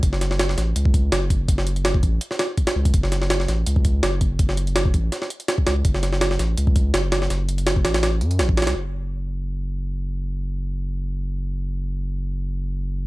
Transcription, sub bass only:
X:1
M:4/4
L:1/16
Q:1/4=165
K:F#m
V:1 name="Sub bass" clef=bass
F,,,6 A,,,2 C,,4 F,,,4 | F,,,6 A,,,2 z6 C,,2 | F,,,6 A,,,2 C,,4 F,,,4 | F,,,6 A,,,2 z6 C,,2 |
F,,,6 A,,,2 C,,4 F,,,4 | F,,,6 A,,,4 F,,2 A,,,3 C,, | F,,,16- | F,,,16- |
F,,,16 |]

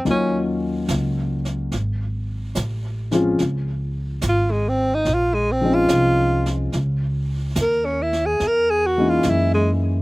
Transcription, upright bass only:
X:1
M:4/4
L:1/8
Q:"Swing" 1/4=72
K:C#dor
V:1 name="Upright bass" clef=bass
D,,2 C,,2 G,,,2 =A,,,2 | C,,2 G,,,2 A,,,2 ^B,,,2 | C,,2 D,,2 E,,2 F,,2 |]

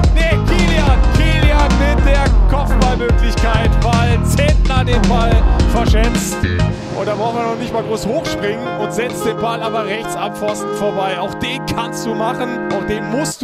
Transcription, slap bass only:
X:1
M:4/4
L:1/16
Q:"Swing 16ths" 1/4=108
K:Fm
V:1 name="Slap bass" clef=bass
z2 A,,, z4 z F,,,2 z6 | z8 z F,,,4 E,,,3 | z2 A,,, z4 z B,,,4 z2 F,, A,,, | z16 |
z16 | z16 |]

